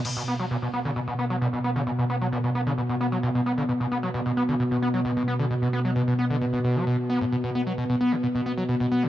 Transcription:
<<
  \new Staff \with { instrumentName = "Acid bass" } { \clef bass \time 4/4 \key b \minor \tempo 4 = 132 b,16 b,16 b16 fis16 b,16 b,16 b16 d16 b,16 b,16 b16 fis16 b,16 b,16 b16 d16 | b,16 b,16 b16 fis16 b,16 b,16 b16 d16 b,16 b,16 b16 fis16 b,16 b,16 b16 d16 | b,16 b,16 b16 fis16 b,16 b,16 b16 d16 b,16 b,16 b16 fis16 b,16 b,16 b16 d16 | b,16 b,16 b16 fis16 b,16 b,16 b16 d16 b,16 b,16 b,16 fis16 b,16 r16 b16 a,16 |
b,16 b,16 b16 fis16 b,16 b,16 b16 b,16 b,16 b,16 b16 fis16 b,16 b,16 b16 b,16 | }
  \new Staff \with { instrumentName = "Synth drone" } { \clef bass \time 4/4 \key b \minor b,1~ | b,1~ | b,1~ | b,1~ |
b,1 | }
  \new DrumStaff \with { instrumentName = "Drums" } \drummode { \time 4/4 cymc4 r4 r4 r4 | r4 r4 r4 r4 | r4 r4 r4 r4 | r4 r4 r4 r4 |
r4 r4 r4 r4 | }
>>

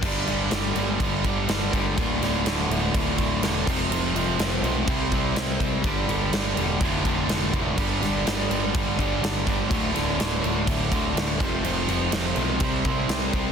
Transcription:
<<
  \new Staff \with { instrumentName = "Distorted electric guitar" } { \time 4/4 \key g \mixolydian \tempo 4 = 124 <g, d g b d' g'>2.~ <g, d g b d' g'>8 <g, d g b d' g'>8 | <d, a, d a f'>2.~ <d, a, d a f'>8 <f, c f a c' f'>8~ | <f, c f a c' f'>2 <c g c' e' g' c''>2 | <g, d g b d' g'>2 <d, a, d a f'>2 |
<g, d g b d' g'>2.~ <g, d g b d' g'>8 <g, d g b d' g'>8 | <d, a, d a f'>2.~ <d, a, d a f'>8 <f, c f a c' f'>8~ | <f, c f a c' f'>2 <c g c' e' g' c''>2 | }
  \new Staff \with { instrumentName = "Distorted electric guitar" } { \clef bass \time 4/4 \key g \mixolydian <g, d g>8 <g, d g>8 <g, d g>8 <g, d g>8 <g, d g>8 <g, d g>8 <g, d g>8 <g, d g>8 | <d, a, d>8 <d, a, d>8 <d, a, d>8 <d, a, d>8 <d, a, d>8 <d, a, d>8 <d, a, d>8 <f, c f>8 | <f, c f>8 <f, c f>8 <f, c f>8 <f, c f>8 <c g c'>8 <c g c'>8 <c g c'>8 <c g c'>8 | <g, d g>8 <g, d g>8 <g, d g>8 <g, d g>8 <d, a, d>8 <d, a, d>8 <d, a, d>8 <d, a, d>8 |
<g, d g>8 <g, d g>8 <g, d g>8 <g, d g>8 <g, d g>8 <g, d g>8 <g, d g>8 <g, d g>8 | <d, a, d>8 <d, a, d>8 <d, a, d>8 <d, a, d>8 <d, a, d>8 <d, a, d>8 <d, a, d>8 <f, c f>8 | <f, c f>8 <f, c f>8 <f, c f>8 <f, c f>8 <c g c'>8 <c g c'>8 <c g c'>8 <c g c'>8 | }
  \new Staff \with { instrumentName = "Overdriven electric guitar" } { \clef bass \time 4/4 \key g \mixolydian <g, d g>8 <g, d g>8 <g, d g>8 <g, d g>8 <g, d g>8 <g, d g>8 <g, d g>8 <g, d g>8 | <d, a, d>8 <d, a, d>8 <d, a, d>8 <d, a, d>8 <d, a, d>8 <d, a, d>8 <d, a, d>8 <f, c f>8 | <f, c f>8 <f, c f>8 <f, c f>8 <f, c f>8 <c g c'>8 <c g c'>8 <c g c'>8 <c g c'>8 | <g, d g>8 <g, d g>8 <g, d g>8 <g, d g>8 <d, a, d>8 <d, a, d>8 <d, a, d>8 <d, a, d>8 |
<g, d g>8 <g, d g>8 <g, d g>8 <g, d g>8 <g, d g>8 <g, d g>8 <g, d g>8 <g, d g>8 | <d, a, d>8 <d, a, d>8 <d, a, d>8 <d, a, d>8 <d, a, d>8 <d, a, d>8 <d, a, d>8 <f, c f>8 | <f, c f>8 <f, c f>8 <f, c f>8 <f, c f>8 <c g c'>8 <c g c'>8 <c g c'>8 <c g c'>8 | }
  \new Staff \with { instrumentName = "Picked electric bass" } { \clef bass \time 4/4 \key g \mixolydian g,,8 g,,8 g,,8 g,,8 g,,8 g,,8 g,,8 g,,8 | d,,8 d,,8 d,,8 d,,8 d,,8 d,,8 e,,8 f,,8 | f,,8 f,,8 f,,8 b,,8 c,8 c,8 c,8 c,8 | g,,8 g,,8 g,,8 e,,8 f,,8 f,,8 f,,8 f,,8 |
g,,8 g,,8 g,,8 g,,8 g,,8 g,,8 g,,8 g,,8 | d,,8 d,,8 d,,8 d,,8 d,,8 d,,8 d,,8 f,,8 | f,,8 f,,8 f,,8 b,,8 c,8 c,8 c,8 c,8 | }
  \new DrumStaff \with { instrumentName = "Drums" } \drummode { \time 4/4 <cymc bd>8 cymc8 <cymc sn>8 cymc8 <cymc bd>8 <cymc bd>8 <cymc sn>8 <cymc bd>8 | <cymc bd>8 <cymc sn>8 <cymc sn>8 cymc8 <cymc bd>8 <cymc bd>8 <cymc sn>8 <cymc bd>8 | cymc8 cymc8 <cymc sn>8 cymc8 <cymc bd>8 <cymc bd>8 <cymc sn>8 <cymc bd>8 | <cymc bd>8 cymc8 <cymc sn>8 cymc8 <cymc bd>8 <cymc bd>8 <cymc sn>8 <cymc bd>8 |
<cymc bd>8 <cymc sn>8 <cymc sn>8 cymc8 <cymc bd>8 <cymc bd>8 <cymc sn>8 <cymc bd>8 | <cymc bd>8 <cymc sn>8 <cymc sn>8 cymc8 <cymc bd>8 <cymc bd>8 <cymc sn>8 <cymc bd>8 | cymc8 cymc8 <cymc sn>8 cymc8 <cymc bd>8 <cymc bd>8 <cymc sn>8 <cymc bd>8 | }
>>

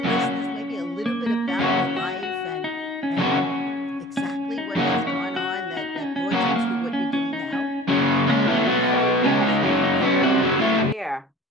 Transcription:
<<
  \new Staff \with { instrumentName = "Electric slide guitar" } { \time 4/4 \key fis \mixolydian \tempo 4 = 153 cis'2~ cis'8 ais8 ais8 cis'8 | cis'8. fis'8. fis'4 dis'4 cis'8 | cis'2 r8 cis'4 dis'8~ | dis'8. cis'8. fis'4 dis'8 cis'8 cis'8~ |
cis'8 ais4 cis'8 cis'8 dis'8 cis'8. r16 | r4 ais8 b2 cis'8 | dis'4 dis'8 cis'8 fis'4 r4 | }
  \new Staff \with { instrumentName = "Overdriven electric guitar" } { \clef bass \time 4/4 \key fis \mixolydian <fis, cis fis ais cis' fis'>8 r2. r8 | <fis, cis fis ais cis' fis'>8 r2. r8 | <fis, cis fis ais cis' fis'>8 r2. r8 | <fis, cis fis ais cis' fis'>8 r2. r8 |
<fis, cis fis ais cis' fis'>8 r2. r8 | <fis, cis fis>4 <cis gis cis'>8 <a, e a>8 <b, fis b>4. <cis gis cis'>8~ | <cis gis cis'>8 <fis, cis fis>4 <b, fis b>8 <bis, g bis>8 <fis, cis fis>8 <a, e a>8 <fis, cis>8 | }
>>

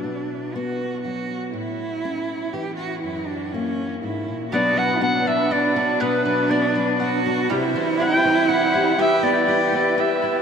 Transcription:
<<
  \new Staff \with { instrumentName = "Clarinet" } { \time 3/4 \key fis \phrygian \tempo 4 = 121 r2. | r2. | r2. | \key b \phrygian d''8 fis''8 fis''8 e''8 d''4 |
b'8 b'8 d''4. r8 | r4 g''4 fis''4 | e''8 d''4 d''8 e''8. r16 | }
  \new Staff \with { instrumentName = "Mandolin" } { \time 3/4 \key fis \phrygian r2. | r2. | r2. | \key b \phrygian <b fis''>8 b'8 d'8 b'8 fis''8 d'8 |
<b fis''>8 b'8 d'8 b'8 fis''8 d'8 | <g g''>8 c''8 e'8 c''4 e'8 | <b g''>8 b'8 e'8 b'8 g''8 e'8 | }
  \new Staff \with { instrumentName = "Accordion" } { \time 3/4 \key fis \phrygian r2. | r2. | r2. | \key b \phrygian b'2.~ |
b'2. | c''2. | b'2. | }
  \new Staff \with { instrumentName = "Accordion" } { \time 3/4 \key fis \phrygian r2. | r2. | r2. | \key b \phrygian <fis d'>2.~ |
<fis d'>2. | <g e'>2.~ | <g e'>2. | }
  \new Staff \with { instrumentName = "Cello" } { \time 3/4 \key fis \phrygian d'4 fis'4 fis'4 | e'2 g'8 fis'8 | e'8 d'8 cis'4 e'4 | \key b \phrygian fis'4 d'2 |
d'2 fis'4 | e'2. | g'4 g'4. r8 | }
  \new Staff \with { instrumentName = "Steel-string acoustic guitar" } { \time 3/4 \key fis \phrygian << { r4 b2 | r4 cis'2 | r4 ais2 | \key b \phrygian <fis b d' fis'>4 b4 d'8 fis'8 |
fis'4 b4 d'8 fis'8 | g'4 c'4 e'8 g'8 | g'4 e'4 g'8 g'8 | } \\ { b,2 fis4 | a,2 e4 | fis,2 gis,8 ais,8 | b,8 fis4 fis4. |
b,8 fis4 fis4. | c8 e4 e4. | e8 b4 b4. | } >> }
>>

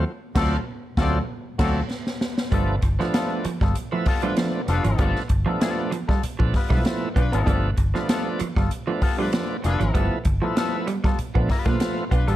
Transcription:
<<
  \new Staff \with { instrumentName = "Horn section" } { \time 4/4 \key g \mixolydian \tempo 4 = 97 r8 <fis' a' d''>8 r8 <fis' a' d''>8 r8 <fis' a' d''>8 r4 | r2 r8. <d' f' b'>16 r8 <d' f' b'>8~ | <d' f' b'>16 r2 r8 <d' f' b'>16 r8 <d' f' b'>8~ | <d' f' b'>16 r2 r8 <d' f' b'>16 r8 <d' f' b'>8~ |
<d' f' b'>16 r2 r8 <d' f' b'>16 r8 <d' f' b'>8 | }
  \new Staff \with { instrumentName = "Clean electric guitar" } { \time 4/4 \key g \mixolydian r8 <fis c' eis' a'>8 r8 <fis c' eis' a'>8 r8 <fis c' eis' a'>8 r4 | <g b f' a'>16 r8 <g b f' b'>16 <g b f' a'>16 r8 <g b f' a'>16 r8 <g b f' a'>16 r8. <g b f' a'>16 r16 | <g b f' a'>16 r8 <g b f' a'>16 <g b f' a'>16 r8 <g b f' a'>16 r8 <g b f' b'>16 <g b f' b'>16 r8. <g b f' a'>16 | <g b f' a'>16 r8 <g b f' b'>16 <g b f' a'>16 r8 <g b f' a'>16 r8 <g b f' a'>16 r8. <g b f' a'>16 r16 |
<g b f' a'>16 r8 <g b f' a'>16 <g b f' a'>16 r8 <g b f' a'>16 r8 <g b f' b'>16 r4 <g b f' a'>16 | }
  \new Staff \with { instrumentName = "Tonewheel organ" } { \time 4/4 \key g \mixolydian r8 <fis a c' eis'>8 r8 <fis a c' eis'>8 r8 <fis a c'>8 r4 | <f a b d'>8 r16 <f a b d'>8. r8. <f a b e'>16 r16 <f a b d'>8. r8 | <f a b d'>8 r16 <f a b d'>8. r8. <f a b d'>16 r16 <f a b e'>8. r8 | <f a b d'>8 r16 <f a b d'>8. r8. <f a b d'>16 r16 <f a b d'>8. r8 |
<f a b e'>8 r16 <f a b e'>8. r8. <f a b d'>16 r16 <f a b f'>8. r8 | }
  \new Staff \with { instrumentName = "Clean electric guitar" } { \clef bass \time 4/4 \key g \mixolydian r1 | g16 r8 f16 r8 f16 g16 r16 f16 r16 g16 f16 r8 f16 | g16 r8 f16 r8 f16 g16 r16 f16 r16 g16 r8 b16 b16 | g16 r8 f16 r8 f16 g16 r16 f16 r16 g16 f16 r8 f16 |
g16 r8 f16 r8 g16 g16 r16 b16 r16 bes16 r8 b16 g16 | }
  \new Staff \with { instrumentName = "Fingered electric bass" } { \clef bass \time 4/4 \key g \mixolydian r8 d,8 r8 d,8 r8 d,8 r4 | g,,8 g,,16 r4 g,,16 r4. f,,16 aes,,16 | g,,16 r16 g,,16 r4. bes,,16 r16 b,,16 r8 b,,16 aes,,16 | g,,8 g,,16 r4 g,,16 r4. f,,16 aes,,16 |
g,,16 r16 g,,16 r4. bes,,16 r16 b,,16 r8 b,,16 aes,,16 | }
  \new DrumStaff \with { instrumentName = "Drums" } \drummode { \time 4/4 r8 <cymc bd sn>8 r8 <bd sn>8 r8 <cymc bd sn>8 sn16 sn16 sn16 sn16 | <hh bd>8 <hh bd>16 sn16 <hh sn>8 hh16 <bd sn>16 hh8 <hho bd>16 hh16 <hh sn>8 <hh sn>16 hh16 | <hh bd>16 sn16 <hh bd>8 <hh sn>8 hh16 <bd sn>16 hh16 bd16 <hho bd sn>16 <bd sn>16 <hh sn>8 <hh bd>16 hh16 | <hh bd>8 <hh bd>16 sn16 <hh sn>8 hh16 <bd sn>16 hh8 <hho bd>8 <hh sn>8 <hh sn>16 hh16 |
<hh bd>8 <hh bd>8 <hh sn>8 hh16 <bd sn>16 hh16 bd16 <hho bd sn>16 <hh bd sn>16 <hh sn>8 <hh bd>16 hh16 | }
>>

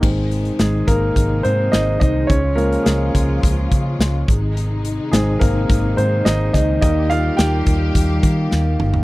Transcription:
<<
  \new Staff \with { instrumentName = "Grand piano" } { \time 4/4 \key aes \major \tempo 4 = 106 r4 <aes aes'>8 <bes bes'>4 <c' c''>8 <ees' ees''>8 <ees' ees''>8 | <des' des''>8 <bes bes'>8 <aes aes'>4. r4. | r4 aes'8 <bes bes'>4 <c' c''>8 <ees' ees''>8 <ees' ees''>8 | <ees' ees''>8 <f' f''>8 <g' g''>4. r4. | }
  \new Staff \with { instrumentName = "Grand piano" } { \clef bass \time 4/4 \key aes \major <ees aes c'>1 | r8 <f aes des'>4. r2 | r4 <ees aes c'>8 r2 r8 | <ees g bes>8 r2. r8 | }
  \new Staff \with { instrumentName = "String section" } { \clef bass \time 4/4 \key aes \major << { <c ees ees'>1 | <des f f'>2.~ <des f f'>8 <c ees ees'>8~ | <c ees ees'>1 | <g g'>1 | } \\ { aes1~ | aes1~ | aes1 | bes1 | } >> }
  \new Staff \with { instrumentName = "Fingered electric bass" } { \clef bass \time 4/4 \key aes \major aes,,4 aes,,8 aes,,8 aes,,8 aes,8 aes,,8 c,8 | des,4 des,8 des,8 des,8 des8 des,8 aes,,8~ | aes,,4 aes,,8 aes,,8 aes,,8 aes,8 aes,,8 des,8 | ees,4 ees,8 ees,8 ees,8 ees8 ees,8 g,,8 | }
  \new DrumStaff \with { instrumentName = "Drums" } \drummode { \time 4/4 <cymc bd>8 hh16 hh16 <hh sn>8 <hh bd>8 <hh bd>8 hh8 <hh sn>8 <hh bd>8 | <hh bd>8 hh16 hh16 <hh sn>8 <hh bd>8 <hh bd>8 <hh bd>8 <hh sn>8 <hh bd>8 | hh8 hh8 <hh sn>8 <hh bd>8 <hh bd>8 hh8 <hh sn>8 <hh bd sn>8 | <hh bd>8 hh8 <hh sn>8 <hh bd>8 <hh bd>8 <hh bd>8 sn8 toml16 tomfh16 | }
>>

